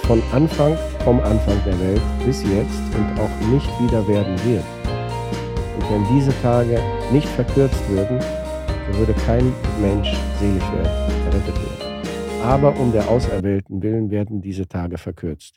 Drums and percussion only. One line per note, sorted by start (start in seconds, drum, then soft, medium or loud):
0.04 kick loud
0.04 crash loud
0.28 hi-hat pedal medium
0.28 open hi-hat medium
0.52 snare loud
0.52 hi-hat pedal medium
0.52 open hi-hat loud
0.65 open hi-hat medium
0.76 hi-hat pedal medium
0.76 open hi-hat medium
0.88 hi-hat pedal medium
1.00 kick medium
1.00 hi-hat pedal medium
1.00 open hi-hat loud
1.25 hi-hat pedal medium
1.25 open hi-hat medium
1.48 snare loud
1.48 hi-hat pedal medium
1.48 open hi-hat medium
1.72 kick medium
1.72 snare soft
1.72 hi-hat pedal medium
1.72 open hi-hat medium
1.96 kick loud
1.96 hi-hat pedal medium
1.96 open hi-hat medium
2.20 hi-hat pedal medium
2.20 open hi-hat medium
2.44 snare loud
2.44 hi-hat pedal medium
2.44 open hi-hat medium
2.68 hi-hat pedal medium
2.68 open hi-hat medium
2.92 kick medium
2.92 hi-hat pedal medium
2.92 open hi-hat medium
3.16 kick loud
3.16 hi-hat pedal medium
3.16 open hi-hat medium
3.40 snare loud
3.40 hi-hat pedal medium
3.40 open hi-hat medium
3.64 kick medium
3.64 hi-hat pedal medium
3.64 open hi-hat medium
3.88 kick loud
3.88 hi-hat pedal medium
3.88 open hi-hat medium
4.13 hi-hat pedal medium
4.13 open hi-hat medium
4.36 snare loud
4.36 hi-hat pedal medium
4.36 open hi-hat medium
4.60 hi-hat pedal medium
4.60 open hi-hat medium
4.84 kick medium
4.84 hi-hat pedal medium
4.84 open hi-hat loud
5.08 hi-hat pedal medium
5.08 open hi-hat medium
5.32 snare loud
5.32 hi-hat pedal medium
5.32 open hi-hat medium
5.56 kick medium
5.56 hi-hat pedal medium
5.56 open hi-hat medium
5.81 kick loud
5.81 hi-hat pedal medium
5.81 open hi-hat medium
6.04 hi-hat pedal medium
6.04 open hi-hat medium
6.29 snare loud
6.29 hi-hat pedal medium
6.29 open hi-hat loud
6.53 hi-hat pedal medium
6.53 open hi-hat medium
6.76 kick medium
6.76 hi-hat pedal medium
6.76 open hi-hat medium
7.00 hi-hat pedal medium
7.00 open hi-hat medium
7.24 snare loud
7.24 hi-hat pedal medium
7.24 open hi-hat medium
7.48 kick medium
7.48 hi-hat pedal medium
7.48 open hi-hat medium
7.72 kick loud
7.72 hi-hat pedal medium
7.72 open hi-hat medium
7.96 hi-hat pedal medium
7.96 open hi-hat medium
8.20 snare loud
8.20 hi-hat pedal medium
8.20 open hi-hat medium
8.44 hi-hat pedal medium
8.44 open hi-hat medium
8.68 kick medium
8.68 hi-hat pedal medium
8.68 open hi-hat medium
8.92 hi-hat pedal medium
8.92 open hi-hat medium
9.17 snare loud
9.17 hi-hat pedal medium
9.17 open hi-hat medium
9.40 kick loud
9.40 snare soft
9.40 hi-hat pedal medium
9.40 open hi-hat medium
9.64 kick loud
9.64 hi-hat pedal medium
9.64 open hi-hat medium
9.88 hi-hat pedal medium
9.88 open hi-hat medium
10.13 snare loud
10.13 hi-hat pedal medium
10.13 open hi-hat loud
10.37 hi-hat pedal medium
10.37 open hi-hat medium
10.60 kick medium
10.60 hi-hat pedal medium
10.60 open hi-hat loud
10.84 kick loud
10.84 hi-hat pedal medium
10.84 open hi-hat medium
10.96 open hi-hat medium
11.08 snare loud
11.08 hi-hat pedal medium
11.08 open hi-hat medium
11.21 hi-hat pedal medium
11.32 kick medium
11.32 snare soft
11.32 hi-hat pedal medium
11.32 open hi-hat medium
11.56 kick loud
11.56 hi-hat pedal medium
11.56 open hi-hat medium
11.79 hi-hat pedal medium
11.79 open hi-hat medium
12.03 snare loud
12.03 hi-hat pedal medium
12.03 open hi-hat loud
12.27 hi-hat pedal medium
12.27 open hi-hat medium
12.50 kick medium
12.50 hi-hat pedal medium
12.50 open hi-hat medium
12.75 hi-hat pedal medium
12.75 open hi-hat medium
12.99 snare loud
12.99 hi-hat pedal medium
12.99 open hi-hat medium
13.23 kick medium
13.23 snare soft
13.23 hi-hat pedal medium
13.23 open hi-hat medium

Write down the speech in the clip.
von Anfang, vom Anfang der Welt bis jetzt und auch nicht wieder werden wird. Und wenn diese Tage nicht verkürzt würden, so würde kein Mensch selig werden, gerettet werden. Aber um der Auserwählten willen werden diese Tage verkürzt.